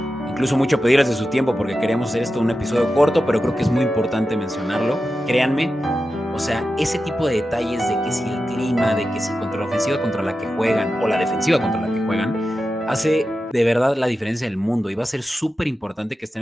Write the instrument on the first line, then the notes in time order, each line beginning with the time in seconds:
grand piano
Already playing: D2 F#3 F#5
0.20 D4
0.47 F#4
0.73 A4
0.99 D5
1.25 A4
1.50 D4
1.73 F#3 E5
2.01 A2
2.26 F#3
2.52 A2
2.76 F#2 D5
3.04 F#3
3.29 D4
3.54 F#4
3.76 A4 C#5
4.02 F#4
4.27 A4
4.50 D4
4.72 F#3 D5
5.02 D3
5.30 F#3
5.59 D3
5.83 E2 G5
6.13 G3
6.37 E4
6.61 G4
6.85 B4
7.09 E5
7.34 B4
7.58 E4
7.79 G3 F#5
8.06 B2
8.32 G3
8.56 B2
8.77 G2 E5
9.04 B3
9.27 E4
9.51 B4
9.71 E4 D5
9.99 B4
10.23 E4
10.45 B3
10.66 G3 E5
10.93 B3
11.13 G3 F#5
11.39 B3
11.58 A2 G5
11.87 A3
12.10 E4
12.34 A4
12.58 C#5
12.81 E5
13.05 C#5
13.27 E4